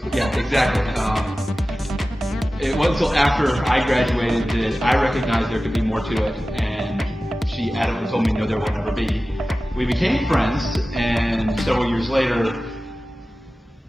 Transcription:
Already playing: D4 G4 G5, downlifter
0.02 C2 A3
0.13 C2 A#3, open hi-hat, percussion blips
0.23 C2 G3, closed hi-hat
0.33 G3, kick, clap, closed hi-hat, percussion blips
0.44 A1 G4
0.54 A1 A#3, open hi-hat
0.65 A1 G3, closed hi-hat, percussion blips
0.75 A3, kick, closed hi-hat
0.85 G1 A3, percussion blips
0.96 G1 G4, open hi-hat
1.06 G1 G3, closed hi-hat
1.17 G3, kick, clap, closed hi-hat, percussion blips
1.27 G2 D4, clap, closed hi-hat
1.38 G2 A#3, open hi-hat, percussion blips
1.48 G2 G3, closed hi-hat
1.58 G3, kick, closed hi-hat
1.69 G1 A3, percussion blips
1.79 G1 G3, open hi-hat
1.90 G1 G3, closed hi-hat, percussion blips
2.00 G3, kick, clap, closed hi-hat
2.10 A1 A#3
2.16 A4
2.21 A1 G3, open hi-hat, percussion blips
2.31 A1 A#3, closed hi-hat
2.42 A3, kick, closed hi-hat, percussion blips
2.52 G1 A3
2.63 G1, open hi-hat
2.73 G1 G3, clap, closed hi-hat, percussion blips
2.83 G3, kick, clap, closed hi-hat
2.94 D1 A3, closed hi-hat, percussion blips
3.04 D1, open hi-hat
3.15 D1, closed hi-hat
3.25 A3, kick, closed hi-hat, percussion blips
3.35 C2 A3
3.46 C2 A#3, open hi-hat, percussion blips
3.56 C2 G3, closed hi-hat
3.67 G3, kick, clap, closed hi-hat
3.77 A1 G4, closed hi-hat, percussion blips
3.88 A1 A#3, open hi-hat
3.98 A1 G3, percussion blips
4.08 A3, kick, closed hi-hat
4.19 G1 A3
4.29 G1 D4, open hi-hat, percussion blips
4.40 G1 G3, closed hi-hat
4.50 G4, kick, clap, closed hi-hat, percussion blips
4.61 G1 G4, clap, closed hi-hat
4.71 G1 G4, open hi-hat
4.81 G1 A#3, closed hi-hat, percussion blips
4.92 kick, closed hi-hat, percussion blips
5.02 G1
5.13 G1, open hi-hat
5.23 G1, closed hi-hat, percussion blips
5.33 kick, clap, closed hi-hat
5.44 A1, percussion blips
5.49 G5
5.54 A1, open hi-hat
5.65 A1, closed hi-hat
5.75 kick, closed hi-hat, percussion blips
5.86 G1
5.96 G1, open hi-hat, percussion blips
6.06 G1, clap, closed hi-hat
6.17 kick, clap, closed hi-hat
6.27 D1, closed hi-hat, percussion blips
6.38 D1, open hi-hat
6.48 D1, closed hi-hat, percussion blips
6.58 kick
6.69 C2
6.79 C2, open hi-hat, percussion blips
6.90 C2, closed hi-hat
7.00 kick, clap, percussion blips
7.10 A1
7.21 A1, open hi-hat
7.31 A1, closed hi-hat, percussion blips
7.42 kick
7.52 G1, percussion blips
7.63 G1, open hi-hat
7.73 G1, closed hi-hat
7.83 kick, clap, percussion blips
7.94 G2, clap, closed hi-hat
8.04 G2, open hi-hat, percussion blips
8.15 G2, closed hi-hat
8.25 kick
8.36 G1, percussion blips
8.46 G1, open hi-hat
8.56 G1, closed hi-hat, percussion blips
8.67 kick, clap
8.77 A1
8.82 A5
8.88 A1, open hi-hat, percussion blips
8.98 A1, closed hi-hat
9.08 kick, percussion blips
9.19 G1
9.29 G1, open hi-hat
9.40 G1, clap, closed hi-hat, percussion blips
9.50 kick, clap
9.61 D1, percussion blips
9.71 D1, open hi-hat
9.81 D1, closed hi-hat
9.92 kick, percussion blips
10.02 C2
10.13 C2, open hi-hat, percussion blips
10.23 C2, closed hi-hat
10.33 kick, clap
10.44 A1, percussion blips
10.54 A1, open hi-hat
10.65 A1, closed hi-hat, percussion blips
10.75 kick
10.86 G1
10.96 D1, open hi-hat, percussion blips
11.06 D1, closed hi-hat
11.17 kick, clap, percussion blips
11.27 G1, clap
11.38 G1, open hi-hat
11.48 G1, closed hi-hat, percussion blips
11.58 G1 G3 D4, snare, impact
11.65 G4
11.71 G5

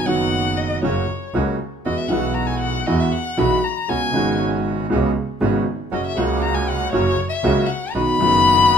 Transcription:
0.04 F#1 F#2 D#3 F#3 B3 D#4 F#4 F#5
0.08 F#4
0.57 D#5
0.82 F#1 F#2 C#3 F#3 A#3 C#4 F#4 C#5
1.34 C#2 C#3 F#3 A#3 C#4 F#4
1.85 E2 E3 G#3 B3 E4 F#4 D#5
1.97 E5
2.08 B1 B2 E3 G#3 B3 E4 F#4 F#5
2.34 A#5
2.47 G#5
2.60 F#5
2.86 E2 E3 G#3 B3 E4 F#4 D#5
3.00 E5
3.12 F#5
3.37 B1 B2 E3 G#3 B3 E4 F#4 B5
3.64 A#5
3.88 C#2 C#3 G#3 B3 C#4 F#4 G#5
4.11 G#1 G#2 C#3 G#3 B3 C#4 F#4
4.16 G#1 F#4
4.90 C#2 C#3 G#3 B3 C#4 F#4
5.41 G#1 G#2 C#3 G#3 B3 C#4 F#4
5.91 F#1 F#2 C#3 F#3 A#3 C#4 F#4 D#5
6.06 E5
6.16 C#2 C#3 F#3 A#3 C#4 F#4 F#5
6.42 A#5
6.55 G#5
6.69 F#5
6.92 F#1 F#2 C#3 F#3 A#3 C#4 F#4 C#5
7.29 E5
7.43 C#2 C#3 F#3 A#3 C#4 F#4
7.66 F#5
7.93 B1 B2 D#3 F#3 B3 D#4 F#4 B5
8.18 F#1 F#2 D#3 F#3 B3 D#4 F#4
8.23 F#4

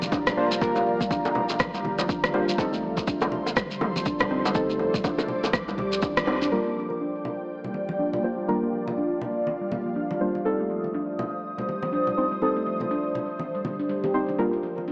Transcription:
Already playing: F1 G3 A#3 D4 F4 G4 A#4 D5 F5 A#5
0.02 F3, high conga, shekere
0.12 D4, kick, low bongo, shekere
0.27 G3, cross-stick, high bongo, low conga, shekere
0.37 G3 A#3 D4 F4 C5
0.51 G3, low bongo, shekere
0.61 G3 A#3 D4 F4 A#4, kick, high conga, shekere
0.76 A#3, low bongo, shekere
0.86 F3
1.01 kick, mid tom, high conga, shekere
1.11 D4, kick, low bongo, shekere
1.25 high bongo, shekere
1.35 low bongo, low conga
1.49 F1, high bongo, shekere
1.60 G1, kick, cross-stick, mid tom, high conga, shekere
1.74 G3, low bongo, shekere
1.85 high conga, low conga
1.99 F3, low bongo, shekere
2.09 D4, kick, shekere
2.24 G3, cross-stick, high conga, shekere
2.34 G3 A#3 D4 F4 C5, low bongo
2.48 G3, high conga, shekere
2.58 A1 C4 D#4 A4 C5 C6, kick, low bongo, shekere
2.73 A3, shekere
2.83 F3
2.97 kick, low bongo, high conga, shekere
3.07 D4, kick, shekere
3.21 high bongo, low bongo, shekere
3.32 low conga
3.46 G1, high bongo, shekere
3.56 kick, cross-stick, mid tom, low bongo, shekere
3.71 G3, shekere
3.81 mid tom, high bongo, low bongo, high conga
3.96 F3, high conga, shekere
4.05 D4, kick, shekere
4.19 G3, cross-stick, high bongo, low bongo, low conga, shekere
4.30 C4 D#4 C5
4.45 G3, low bongo, shekere
4.55 G3 C4 D#4 A4 D6, kick, high conga, shekere
4.70 A3, shekere
4.79 F3, low bongo
4.94 kick, mid tom, high conga, low conga, shekere
5.04 D4, kick, low bongo, shekere
5.18 high bongo, shekere
5.28 low conga
5.43 G1, high bongo, low bongo, shekere
5.53 C2, kick, cross-stick, mid tom, high conga, shekere
5.68 G3, low bongo, shekere
5.78 G3, high conga, low conga
5.92 F3, shekere
6.02 D4, kick, low bongo, shekere
6.17 G3, cross-stick, high conga, shekere
6.27 G3 C4 D#4 C5, low bongo
6.42 D4, high conga, shekere
6.52 G3 A#3 D4 F4 A#4 D5 G5
6.66 A#3
6.76 F3
6.90 high conga
7.01 D4
7.25 low conga
7.64 G3, low conga
7.74 high conga
7.89 F3, high conga
7.99 D4
8.13 G3, low conga
8.24 G3 A#3 D4 F4 C5
8.38 G3
8.48 G3 A#3 D4 F4 A#4 F5, high conga
8.63 A#3
8.73 F3
8.88 high conga, low conga
8.98 D4
9.22 low conga
9.47 high conga
9.61 G3
9.72 high conga, low conga
9.86 F3
9.96 D4
10.11 G3, high conga
10.21 G3 A#3 D4 F4 C5
10.35 G3, high conga
10.45 G3 A3 C4 D#4 A4 C5 D#6
10.60 A3
10.70 F3
10.84 high conga
10.94 D4
11.19 low conga
11.58 G3, low conga
11.69 high conga
11.83 F3, high conga
11.93 D4
12.07 G3, low conga
12.17 C4 D#4 C5
12.32 G3
12.42 G3 C4 D#4 A4, high conga
12.56 A3
12.67 F3
12.80 high conga, low conga
12.91 D4
13.15 low conga
13.39 high conga
13.55 G3
13.65 D3, high conga, low conga
13.80 D4
13.89 G3
14.04 G4, high conga
14.14 C4 D#4 C5
14.29 D4, high conga
14.38 G3 A#3 D4 F4 A#4 D5
14.53 A#3
14.63 F3
14.78 high conga
14.88 D4

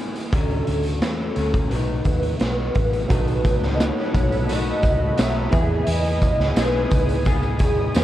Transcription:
Already playing: E3 B3 D#4 G#4
0.16 closed hi-hat
0.33 D2 D3 F#3 A3 C#4 A4, kick, closed hi-hat
0.50 closed hi-hat
0.67 D2, closed hi-hat
0.84 closed hi-hat
1.02 E2 A4, snare, closed hi-hat
1.36 D2 F#3 A3 C#4, closed hi-hat
1.54 kick, closed hi-hat
1.71 B1 B2 F#3 A3 B4, closed hi-hat
1.75 D#4
2.05 D#2, kick, closed hi-hat
2.23 closed hi-hat
2.40 B1, snare, closed hi-hat
2.45 B4
2.75 A1, kick, closed hi-hat
2.93 closed hi-hat
3.08 B1 B2 F#3 A3 B3 D4 A4 F#5 B5 D#6, kick, closed hi-hat, tambourine
3.13 D#4 A4 B4
3.18 D#3
3.27 closed hi-hat
3.45 kick, closed hi-hat, tambourine
3.61 C#2, snare
3.74 D#5
3.80 snare, closed hi-hat, tambourine
3.84 C#5
4.14 B1, kick, closed hi-hat, tambourine
4.32 closed hi-hat, tambourine
4.48 B2 F#3 A3 D#4, closed hi-hat, tambourine
4.53 D#5
4.66 tambourine
4.82 C#2, kick, closed hi-hat, tambourine
5.17 B1 B2 F#3 A3, snare, closed hi-hat, tambourine
5.22 E5
5.50 E2 E3 B3 E4 G#4 G#5 B5, kick, closed hi-hat, tambourine
5.55 G4
5.61 G#4
5.87 E2, closed hi-hat, tambourine
5.92 D#5
6.04 closed hi-hat
6.21 kick, closed hi-hat, tambourine
6.39 C#2, snare
6.56 B1 E3 B3 D#4 G#4, snare, closed hi-hat, tambourine
6.61 B4
6.90 C#2, kick, closed hi-hat, tambourine
7.09 closed hi-hat
7.25 B3 D#4 G#4, kick, closed hi-hat, tambourine
7.29 G#4
7.43 tambourine
7.59 D#2, kick, closed hi-hat, tambourine
7.95 E2 B3 D#4 G#4 B4, snare, closed hi-hat, tambourine

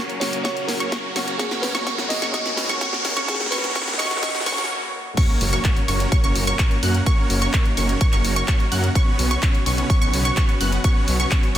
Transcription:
Already playing: A#2 C#3 F#3 A#3 C#4 F#4 G#4 A#4 C#6, riser
0.00 F#4 C#5
0.10 closed hi-hat
0.20 C#3 F#3 A#3 C#4 F#4 A#4 C#5 C#6, snare, open hi-hat
0.33 closed hi-hat
0.44 C#3 F#3 A#3 C#4 F#4 A#4 C#5 C#6, kick, snare, closed hi-hat
0.57 closed hi-hat
0.67 A#4, snare, open hi-hat
0.80 A#3 C#4 F#4 A#4 C#5 C#6, closed hi-hat
0.92 A#3 C#4 F#4 A#4 C#5 C#6, kick, snare, closed hi-hat
1.15 C#3 F#3 A#3 C#4 F#4 A#4 C#5 C#6, snare, open hi-hat
1.28 closed hi-hat
1.38 B2 C#3 F#3 G#3 A#3 C#4 D#4 F#4 G#4 A#4 C#5 C#6, kick, snare, closed hi-hat
1.51 snare, closed hi-hat
1.62 B4, snare, open hi-hat
1.75 A#3 C#4 F#4 A#4 C#5 C#6, snare, closed hi-hat
1.85 C#3 F#3 A#3 C#4 F#4 A#4 C#5 C#6, kick, snare, closed hi-hat
1.98 snare, closed hi-hat
2.09 D#5, snare, open hi-hat
2.22 A#3 C#4 F#4 A#4 C#5 C#6, snare, closed hi-hat
2.33 C#3 F#3 A#3 C#4 F#4 A#4 C#5 D#5 C#6, kick, snare, closed hi-hat
2.46 snare, closed hi-hat
2.56 B4, snare, open hi-hat
2.69 A#3 C#4 F#4 A#4 C#5 C#6, snare, closed hi-hat
2.80 C#3 F#3 A#3 C#4 F#4 A#4 C#5 C#6, kick, snare, closed hi-hat
2.93 snare
3.05 snare, open hi-hat
3.17 A#3 C#4 F#4 A#4 C#5 C#6, snare, closed hi-hat
3.27 C#3 F#3 A#3 C#4 F#4 G#4 A#4 C#5 C#6, kick, snare, closed hi-hat, noise sweep
3.34 snare
3.40 snare, closed hi-hat
3.46 snare
3.51 C#3 F#3 A#3 C#4 F#4 A#4 B4 C#5 C#6, snare, open hi-hat
3.58 snare
3.64 snare, closed hi-hat
3.70 snare
3.74 C#3 F#3 A#3 C#4 F#4 A#4 C#5 C#6, kick, snare, closed hi-hat
3.82 snare
3.88 snare, closed hi-hat
3.94 snare
3.98 C#3 F#3 A#3 C#4 F#4 A#4 C#5 D#5 C#6, snare, open hi-hat
4.05 snare
4.11 snare, closed hi-hat
4.17 snare
4.21 C#3 F#3 A#3 C#4 F#4 A#4 C#5 D#5 C#6, kick, snare, closed hi-hat
4.29 snare
4.35 snare, closed hi-hat
4.41 snare
4.45 C#3 F#3 A#3 C#4 F#4 A#4 B4 C#5 C#6, snare, open hi-hat
4.52 snare
4.58 snare, closed hi-hat
4.64 snare
5.17 A#2 C#3 F#3 A#3 C#4 F#4 A#4 C#5 C#6, kick, closed hi-hat, crash, impact
5.41 F#1, open hi-hat
5.53 A#3 C#4 F#4 A#4 C#5 C#6, closed hi-hat
5.64 A#3 C#4 F#4 A#4 C#5 C#6, kick, clap, closed hi-hat
5.76 closed hi-hat
5.88 F#1 A#3 C#4 F#4 A#4 C#5 C#6, open hi-hat
6.00 closed hi-hat
6.12 A#3 C#4 F#4 A#4 C#5 C#6, kick, closed hi-hat
6.24 F#1 A#3 C#4 F#4 A#4 C#5 C#6, closed hi-hat
6.35 F#1, open hi-hat
6.47 A#3 C#4 F#4 A#4 C#5 C#6, closed hi-hat
6.59 A#3 C#4 F#4 A#4 C#5 C#6, kick, clap, closed hi-hat
6.71 closed hi-hat
6.83 F#2 A#3 C#4 F#4 A#4 F#5 F#6, open hi-hat
6.95 closed hi-hat
7.06 A#3 C#4 D#4 F#4 A#4 C#5 C#6, kick, closed hi-hat
7.30 F#1, open hi-hat
7.42 A#3 C#4 F#4 A#4 C#5 C#6, closed hi-hat
7.53 A#3 C#4 F#4 A#4 C#5 C#6, kick, clap, closed hi-hat
7.65 closed hi-hat
7.77 F#1 A#3 C#4 F#4 A#4 C#5 C#6, open hi-hat
7.89 closed hi-hat
8.01 A#3 C#4 F#4 A#4 C#5 C#6, kick, closed hi-hat
8.12 F#1 A#3 C#4 F#4 A#4 C#5 C#6, clap, closed hi-hat
8.24 F#1, open hi-hat
8.36 A#3 C#4 F#4 A#4 C#5 C#6, closed hi-hat
8.48 A#3 C#4 F#4 A#4 C#5 C#6, kick, clap, closed hi-hat
8.60 closed hi-hat
8.72 F#2 A#3 C#4 F#4 A#4 F#5 F#6, open hi-hat
8.84 closed hi-hat
8.95 B2 B3 C#4 F#4 B4 C#5 C#6, kick, closed hi-hat
9.19 B1, open hi-hat
9.31 B3 C#4 F#4 B4 C#5 C#6, closed hi-hat
9.42 B3 C#4 F#4 B4 C#5 C#6, kick, clap, closed hi-hat
9.55 closed hi-hat
9.66 B1 B3 C#4 F#4 B4 C#5 C#6, open hi-hat
9.78 closed hi-hat
9.90 B3 C#4 F#4 B4 C#5 C#6, kick, closed hi-hat
10.02 B1 B3 C#4 F#4 B4 C#5 C#6, closed hi-hat
10.13 B1, open hi-hat
10.25 B3 C#4 F#4 B4 C#5 C#6, closed hi-hat
10.37 B3 C#4 F#4 B4 C#5 C#6, kick, clap, closed hi-hat
10.49 closed hi-hat
10.60 F#1 B3 C#4 F#4 B4 F#5 F#6, open hi-hat
10.72 closed hi-hat
10.84 B3 C#4 F#4 B4 C#5 C#6, kick, closed hi-hat
11.08 B1, open hi-hat
11.20 B3 C#4 F#4 B4 C#5 C#6, closed hi-hat
11.31 B3 C#4 F#4 B4 C#5 C#6, kick, clap, closed hi-hat
11.43 closed hi-hat

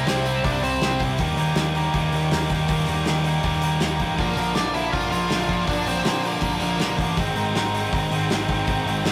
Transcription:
0.07 C2 C3 G3 C4 E4 C5, snare, open hi-hat
0.25 C3 G3 C4 E4, open hi-hat
0.44 C2 C3 G3 C4 D4 E4 D5, kick, open hi-hat
0.62 C2 C3 G3 C4 E4 C5, open hi-hat
0.81 C2 C3 G3 C4 E4, snare, open hi-hat
0.99 C2 C3 G3 C4 E4, kick, open hi-hat
1.18 D#2 D#3 G3 A#3 D#4, kick, open hi-hat
1.36 D#2 D#3 G3 A#3 D#4, open hi-hat
1.55 D#2 D#3 G3 A#3 D#4, snare, open hi-hat
1.75 D#3 G3 A#3 D#4, open hi-hat
1.94 D#2 D#3 G3 A#3 D#4, kick, open hi-hat
2.12 D#2 D#3 G3 A#3 D#4, open hi-hat
2.31 D#2 D#3 G3 A#3 D#4, snare, open hi-hat
2.50 D#2 D#3 G3 A#3 D#4, kick, open hi-hat
2.68 D#2 D#3 G3 A#3 D#4, kick, open hi-hat
2.87 D#2 D#3 G3 A#3 D#4, open hi-hat
3.06 D#2 D#3 G3 A#3 D#4, snare, open hi-hat
3.24 D#3 G3 A#3 D#4, open hi-hat
3.43 D#2 D#3 G3 A#3 D#4, kick, open hi-hat
3.62 D#2 D#3 G3 A#3 D#4, open hi-hat
3.80 D#2 D#3 G3 A#3 D#4, snare, open hi-hat
3.99 A1 D#3 G3 A#3 D#4, kick, open hi-hat
4.18 A#1 A#2 D3 F3 A#3 D4 A#4, kick, open hi-hat
4.37 A#1 A#2 D3 F3 A#3 D4, open hi-hat
4.55 A#1 A#2 D3 F3 A#3 D4 D5, snare, open hi-hat
4.73 A#2 D3 F3 A#3 D4 E4 E5, open hi-hat
4.92 A#1 A#2 D3 F3 A#3 D4 F4 F5, kick, open hi-hat
5.10 A#1 A#2 D3 F3 A#3 D4 F4 F5, open hi-hat
5.30 A#1 A#2 D3 F3 A#3 D4, snare, open hi-hat
5.49 A#1 A#2 D3 F3 A#3 D4, kick, open hi-hat
5.67 A#1 A#2 D3 F3 A#3 D4 D5, kick, open hi-hat
5.86 A#1 A#2 D3 F3 A#3 C4 D4 C5, open hi-hat
6.04 A#1 A#2 D3 F3 A#3 D4, snare, open hi-hat
6.23 A#2 D3 F3 A#3 D4 A#4, open hi-hat
6.41 A#1 A#2 D3 F3 A#3 D4, kick, open hi-hat
6.60 A#1 A#2 D3 F3 A#3 D4, open hi-hat
6.79 A#1 A#2 D3 F3 A#3 D4, snare, open hi-hat
6.99 A1 A#2 D3 F3 A#3 D4, kick, open hi-hat
7.17 G#1 G#2 D#3 G#3 C4 D#4, kick, open hi-hat
7.35 G#1 G#2 D#3 G#3 C4 D#4, open hi-hat
7.53 G#1 G#2 D#3 G#3 C4 D#4, snare, open hi-hat
7.74 G#2 D#3 G#3 C4 D#4, open hi-hat
7.92 G#1 G#2 D#3 G#3 C4 D#4, kick, open hi-hat
8.10 G#1 G#2 D#3 G#3 C4 D#4, open hi-hat
8.30 G#1 G#2 D#3 G#3 C4 D#4, snare, open hi-hat
8.48 G#1 G#2 D#3 G#3 C4 D#4, kick, open hi-hat
8.67 G#1 G#2 D#3 G#3 C4 D#4, kick, open hi-hat
8.86 G#1 G#2 D#3 G#3 C4 D#4, open hi-hat
9.05 G#1 G#2 D#3 G#3 C4 D#4, snare, open hi-hat

